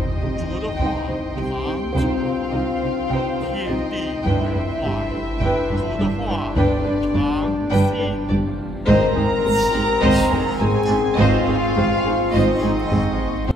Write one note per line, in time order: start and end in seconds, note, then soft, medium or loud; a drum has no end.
0.00 4.22 C2 medium
0.00 4.22 G2 soft
0.00 4.21 C4 medium
0.00 1.37 D#4 medium
0.00 1.37 D#5 medium
0.00 8.26 G5 soft
0.00 7.10 C6 soft
0.00 impact medium
0.22 0.30 C2 soft
0.22 0.30 C3 soft
0.22 0.57 C3 soft
0.22 0.31 D#4 soft
0.22 0.30 G4 soft
0.22 0.30 D#5 soft
0.50 0.59 C3 soft
0.50 0.59 D#4 soft
0.50 0.58 C5 soft
0.78 0.88 C2 medium
0.78 0.88 C3 medium
0.78 1.15 C4 soft
0.78 1.07 D#4 medium
0.78 1.07 C5 medium
0.78 1.06 G5 medium
0.78 taiko medium
1.08 1.17 C3 soft
1.08 1.18 D#4 soft
1.08 1.16 C5 soft
1.36 1.46 C2 soft
1.36 1.45 C3 soft
1.36 1.73 C3 medium
1.36 1.45 D#4 soft
1.36 1.95 G4 medium
1.36 1.45 G4 soft
1.36 1.44 D#5 soft
1.36 1.96 G5 medium
1.64 1.73 C3 soft
1.64 1.74 D#4 soft
1.64 1.72 C5 soft
1.93 2.03 C2 medium
1.93 2.29 C3 soft
1.93 2.03 C3 medium
1.93 5.36 C4 soft
1.93 2.22 D#4 medium
1.93 3.67 F4 medium
1.93 5.36 C5 soft
1.93 2.23 C5 soft
1.93 3.69 F5 medium
1.93 2.21 G5 soft
1.93 taiko medium
2.22 2.32 C3 soft
2.22 2.33 D#4 soft
2.22 2.30 C5 soft
2.51 2.61 C2 soft
2.51 2.87 C3 soft
2.51 2.61 C3 soft
2.51 2.61 D#4 soft
2.51 2.61 G4 soft
2.51 2.59 D#5 soft
2.80 2.90 C3 soft
2.80 2.91 D#4 soft
2.80 2.88 C5 soft
3.08 3.18 C2 medium
3.08 3.18 C3 medium
3.08 3.45 C3 medium
3.08 3.38 D#4 medium
3.08 3.38 C5 medium
3.08 3.36 G5 soft
3.37 3.47 C3 soft
3.37 3.49 D#4 medium
3.37 3.45 C5 medium
3.66 3.77 C2 soft
3.66 3.75 C3 soft
3.66 4.03 C4 soft
3.66 4.24 D#4 medium
3.66 3.77 D#4 soft
3.66 3.76 G4 soft
3.66 3.74 D#5 soft
3.66 4.27 D#5 medium
4.24 8.87 G1 medium
4.24 4.34 G1 medium
4.24 4.34 G2 medium
4.24 4.61 G2 medium
4.24 8.71 G2 medium
4.24 8.71 D4 medium
4.24 4.54 D4 medium
4.24 6.56 E4 medium
4.24 4.53 B4 medium
4.24 6.57 E5 medium
4.24 4.52 G5 medium
4.24 taiko medium
4.53 4.63 G2 soft
4.53 4.64 D4 soft
4.53 4.61 B4 soft
4.53 taiko low soft
4.82 4.91 G1 soft
4.82 5.18 G2 medium
4.82 4.92 G2 soft
4.82 4.92 D4 soft
4.82 4.93 G4 soft
4.82 4.90 D5 soft
5.10 5.21 G2 soft
5.10 5.21 D4 soft
5.10 5.18 B4 soft
5.40 5.49 G1 medium
5.40 5.50 G2 medium
5.40 5.76 G3 medium
5.40 5.69 D4 medium
5.40 5.69 B4 medium
5.40 5.68 G5 medium
5.40 taiko medium
5.70 5.79 G2 soft
5.70 5.79 D4 medium
5.70 5.78 B4 soft
5.70 taiko low soft
5.98 6.08 G1 medium
5.98 6.34 G2 medium
5.98 6.08 G2 medium
5.98 6.08 D4 medium
5.98 6.08 G4 soft
5.98 6.06 D5 soft
6.28 6.36 G2 soft
6.28 6.37 D4 medium
6.28 6.37 B4 medium
6.55 6.64 G1 medium
6.55 6.91 G2 medium
6.55 6.66 G2 medium
6.55 7.72 D4 medium
6.55 6.84 D4 medium
6.55 6.84 B4 medium
6.55 7.71 D5 medium
6.55 6.84 G5 medium
6.55 taiko medium
6.85 6.96 G2 soft
6.85 6.94 D4 medium
6.85 6.93 B4 medium
7.13 7.22 G1 medium
7.13 7.48 G2 medium
7.13 7.24 G2 medium
7.13 7.23 D4 medium
7.13 7.22 G4 medium
7.13 7.22 D5 medium
7.13 taiko low soft
7.41 7.51 D4 medium
7.41 7.49 B4 medium
7.46 7.54 G2 medium
7.70 7.81 G1 medium
7.70 8.06 G2 medium
7.70 7.98 D4 medium
7.70 7.98 B4 medium
7.70 7.98 G5 medium
7.74 7.82 G2 medium
7.99 8.11 G2 medium
7.99 8.09 D4 medium
7.99 8.07 B4 medium
8.28 8.39 G1 medium
8.28 8.40 G2 medium
8.28 8.65 G3 medium
8.28 8.38 D4 medium
8.28 8.38 G4 medium
8.28 8.36 D5 medium
8.28 taiko low medium
8.86 13.50 G#1 medium
8.86 8.97 G#1 loud
8.86 9.22 G#2 loud
8.86 12.30 G#2 medium
8.86 8.97 G#2 medium
8.86 9.14 C4 medium
8.86 12.30 C4 medium
8.86 10.57 A#4 loud
8.86 9.14 C5 medium
8.86 9.14 D#5 medium
8.86 10.56 A#5 loud
8.86 13.51 C6 medium
8.86 taiko loud
9.15 9.26 G#2 medium
9.15 9.24 C4 medium
9.15 9.24 D#4 medium
9.15 9.23 G#4 medium
9.15 taiko low soft
9.44 9.55 G#1 medium
9.44 9.79 G#2 medium
9.44 9.55 G#2 medium
9.44 9.53 C4 soft
9.44 9.53 G#4 medium
9.44 9.52 C5 medium
9.72 9.83 G#2 medium
9.72 9.82 C4 medium
9.72 9.82 D#4 medium
9.72 9.80 G#4 medium
10.01 10.12 G#1 medium
10.01 10.11 G#2 medium
10.01 10.38 G#3 medium
10.01 10.29 C4 medium
10.01 10.29 C5 medium
10.01 10.29 D#5 medium
10.01 13.51 C#6 medium
10.01 taiko medium
10.31 10.40 G#2 medium
10.31 10.41 C4 medium
10.31 10.40 D#4 medium
10.31 10.39 G#4 medium
10.31 taiko low soft
10.60 10.70 G#1 medium
10.60 10.95 G#2 medium
10.60 10.69 G#2 medium
10.60 10.68 C4 medium
10.60 10.68 G#4 medium
10.60 11.19 G#4 loud
10.60 10.68 C5 medium
10.60 11.18 G#5 medium
10.89 10.97 G#2 medium
10.89 10.97 C4 medium
10.89 10.98 D#4 medium
10.89 10.97 G#4 medium
11.17 11.27 G#1 loud
11.17 11.26 G#2 medium
11.17 11.54 G#2 medium
11.17 11.45 C4 medium
11.17 12.35 F4 loud
11.17 11.46 C5 medium
11.17 11.44 D#5 medium
11.17 12.34 F5 loud
11.17 taiko medium
11.47 11.55 G#2 medium
11.47 11.55 C4 medium
11.47 11.55 D#4 medium
11.47 11.56 G#4 medium
11.76 11.86 G#1 medium
11.76 11.84 G#2 medium
11.76 12.12 G#2 medium
11.76 11.85 C4 medium
11.76 11.85 G#4 medium
11.76 11.85 C5 medium
11.76 taiko low soft
12.05 12.13 G#2 medium
12.05 12.14 C4 medium
12.05 12.14 D#4 medium
12.05 12.13 G#4 medium
12.33 12.43 G#1 medium
12.33 12.41 G#2 medium
12.33 12.69 G#2 medium
12.33 13.47 G#2 medium
12.33 13.47 C4 medium
12.33 12.61 C4 medium
12.33 13.49 D#4 medium
12.33 12.61 C5 medium
12.33 12.60 D#5 medium
12.33 13.50 D#5 medium
12.62 12.71 G#2 medium
12.62 12.72 C4 medium
12.62 12.72 D#4 medium
12.62 12.70 G#4 medium
12.90 13.01 G#1 medium
12.90 13.01 G#2 medium
12.90 13.27 G#3 medium
12.90 13.00 C4 medium
12.90 13.00 G#4 medium
12.90 12.98 C5 medium
12.90 taiko low medium
13.48 13.51 C#5 medium
13.48 13.51 G5 medium